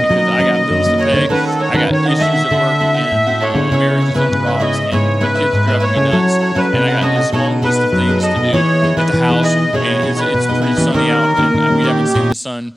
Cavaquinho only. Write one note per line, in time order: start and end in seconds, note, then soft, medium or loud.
0.09 0.37 D#4 medium
0.09 0.38 A#4 medium
0.09 0.39 B4 medium
0.09 0.39 D#5 medium
0.39 0.48 D#4 medium
0.39 0.48 A#4 medium
0.39 0.49 B4 medium
0.39 0.49 D#5 medium
0.53 0.84 A#4 soft
0.53 0.83 B4 soft
0.53 0.83 D#5 medium
0.84 0.98 A#4 soft
0.84 0.98 B4 soft
0.84 0.98 D#5 medium
0.98 1.13 D#4 medium
0.98 1.13 A#4 medium
0.98 1.12 B4 medium
0.98 1.11 D#5 medium
1.13 1.29 A#4 soft
1.13 1.28 B4 soft
1.13 1.28 D#5 soft
1.29 1.57 D#4 medium
1.29 1.58 A4 medium
1.29 1.59 C#5 medium
1.29 1.60 F#5 medium
1.59 1.72 D#4 soft
1.59 1.72 A4 medium
1.59 1.73 C#5 medium
1.59 1.73 F#5 medium
1.73 1.83 D#4 medium
1.73 1.83 A4 medium
1.73 1.84 C#5 medium
1.73 1.84 F#5 medium
2.05 2.18 A4 soft
2.05 2.19 C#5 soft
2.05 2.19 F#5 soft
2.19 2.34 D#4 medium
2.19 2.34 A4 medium
2.19 2.34 C#5 medium
2.19 2.32 F#5 medium
2.33 2.50 A4 soft
2.33 2.49 C#5 soft
2.33 2.48 F#5 medium
2.50 2.78 D4 medium
2.50 2.79 A4 medium
2.50 2.79 C5 medium
2.50 2.80 F#5 medium
2.80 2.89 D4 medium
2.80 2.89 A4 medium
2.80 2.90 C5 medium
2.80 2.90 F#5 medium
2.94 3.25 A4 soft
2.94 3.25 C5 soft
2.94 3.24 F#5 soft
3.26 3.40 A4 soft
3.26 3.41 C5 soft
3.26 3.40 F#5 medium
3.40 3.55 D4 medium
3.40 3.55 A4 medium
3.40 3.55 C5 medium
3.40 3.54 F#5 medium
3.55 3.71 A4 soft
3.55 3.70 C5 soft
3.55 3.70 F#5 soft
3.71 3.99 E4 medium
3.71 4.00 B4 medium
3.71 4.00 C#5 medium
3.71 4.01 E5 medium
4.00 4.13 E4 medium
4.00 4.13 B4 medium
4.00 4.14 C#5 medium
4.00 4.14 E5 medium
4.14 4.24 E4 medium
4.14 4.25 B4 medium
4.14 4.25 C#5 medium
4.14 4.25 E5 medium
4.46 4.59 B4 soft
4.46 4.60 C#5 soft
4.46 4.60 E5 soft
4.60 4.75 E4 medium
4.60 4.75 B4 medium
4.60 4.74 C#5 medium
4.60 4.73 E5 medium
4.75 4.91 B4 soft
4.75 4.90 C#5 soft
4.75 4.90 E5 medium
4.91 5.19 E4 medium
4.91 5.20 B4 medium
4.91 5.20 C#5 medium
4.91 5.21 E5 medium
5.21 5.30 E4 medium
5.21 5.30 B4 medium
5.21 5.31 C#5 medium
5.21 5.31 E5 medium
5.35 5.66 B4 soft
5.35 5.65 C#5 soft
5.35 5.65 E5 medium
5.67 5.80 B4 soft
5.67 5.81 C#5 soft
5.67 5.81 E5 medium
5.80 5.95 E4 medium
5.80 5.96 B4 medium
5.80 5.94 C#5 medium
5.80 5.93 E5 medium
5.95 6.11 B4 soft
5.95 6.10 C#5 soft
5.95 6.10 E5 soft
6.12 6.39 E4 medium
6.12 6.40 A4 medium
6.12 6.41 C#5 medium
6.12 6.41 F#5 medium
6.40 6.54 E4 soft
6.40 6.55 A4 medium
6.40 6.55 C#5 medium
6.40 6.55 F#5 medium
6.55 6.65 E4 medium
6.55 6.66 A4 medium
6.55 6.66 C#5 medium
6.55 6.66 F#5 medium
6.88 7.01 A4 soft
6.88 7.02 C#5 soft
6.88 7.02 F#5 soft
7.01 7.16 E4 medium
7.01 7.16 A4 medium
7.01 7.16 C#5 medium
7.01 7.14 F#5 medium
7.16 7.32 A4 soft
7.16 7.31 C#5 soft
7.16 7.30 F#5 soft
7.32 7.61 D#4 medium
7.32 7.61 A4 medium
7.32 7.62 B4 medium
7.32 7.62 D#5 medium
7.62 7.71 D#4 medium
7.62 7.72 A4 medium
7.62 7.72 B4 medium
7.62 7.72 D#5 medium
7.76 8.07 A4 soft
7.76 8.06 B4 soft
7.76 8.06 D#5 soft
8.08 8.21 A4 soft
8.08 8.22 B4 soft
8.08 8.22 D#5 soft
8.21 8.36 D#4 medium
8.21 8.37 A4 medium
8.21 8.36 B4 medium
8.21 8.35 D#5 medium
8.36 8.52 A4 soft
8.36 8.51 B4 soft
8.36 8.51 D#5 medium
8.53 8.81 E4 medium
8.53 8.82 G#4 medium
8.53 8.82 B4 medium
8.53 8.83 D#5 medium
8.82 8.96 E4 soft
8.82 8.96 G#4 medium
8.82 8.97 B4 medium
8.82 8.97 D#5 medium
8.97 9.06 E4 medium
8.97 9.07 G#4 medium
8.97 9.07 B4 medium
8.97 9.07 D#5 medium
9.29 9.42 G#4 soft
9.29 9.43 B4 soft
9.29 9.42 D#5 soft
9.43 9.57 E4 medium
9.43 9.57 G#4 medium
9.43 9.56 B4 medium
9.43 9.55 D#5 medium
9.56 9.72 G#4 soft
9.56 9.72 B4 medium
9.56 9.71 D#5 medium
9.73 10.00 E4 medium
9.73 10.01 G#4 medium
9.73 10.02 B4 medium
9.73 10.02 D#5 medium
10.02 10.12 E4 medium
10.02 10.12 G#4 medium
10.02 10.12 B4 medium
10.02 10.12 D#5 medium
10.17 10.48 G#4 soft
10.17 10.47 B4 soft
10.17 10.46 D#5 medium
10.49 10.61 G#4 soft
10.49 10.62 B4 medium
10.49 10.63 D#5 medium
10.62 10.76 E4 medium
10.62 10.77 G#4 medium
10.62 10.76 B4 medium
10.62 10.75 D#5 medium
10.76 10.93 G#4 soft
10.76 10.92 B4 soft
10.76 10.91 D#5 soft
10.93 11.21 D#4 medium
10.93 11.22 G4 medium
10.93 11.23 C#5 medium
10.93 11.23 D#5 medium
11.22 11.35 D#4 soft
11.22 11.36 G4 medium
11.22 11.36 C#5 medium
11.22 11.37 D#5 medium
11.37 11.47 D#4 medium
11.37 11.47 G4 medium
11.37 11.47 C#5 medium
11.37 11.47 D#5 medium
11.69 11.82 G4 soft
11.69 11.83 C#5 soft
11.69 11.83 D#5 soft
11.82 11.97 D#4 medium
11.82 11.97 G4 medium
11.82 11.97 C#5 medium
11.82 11.95 D#5 medium
11.97 12.13 G4 soft
11.97 12.12 C#5 soft
11.97 12.12 D#5 soft
12.14 12.32 D#4 medium
12.14 12.32 G4 medium
12.14 12.32 C#5 medium
12.14 12.32 D#5 medium